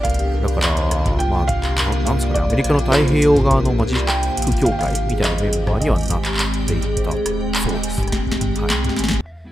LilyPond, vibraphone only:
\new Staff \with { instrumentName = "Vibraphone" } { \time 4/4 \key c \minor \tempo 4 = 104 bes'16 g'16 bes'16 d''16 f''16 c''16 f''16 f'16 f'16 r8 g'16 bes'16 g'16 bes'16 d''16 | f''16 c''16 f''16 f'16 f'16 r8 g'16 bes'16 g'16 bes'16 d''16 f''16 c''16 f''16 f'16 | g'16 r8 aes'16 c''16 aes'16 c''16 g''16 aes''16 ees''16 aes''16 g'16 g'16 r8 aes'16 | c''16 aes'16 c''16 g''16 aes''16 ees''16 aes''16 g'16 g'16 r16 g''16 aes'16 g''16 g'16 aes''16 g'16 | }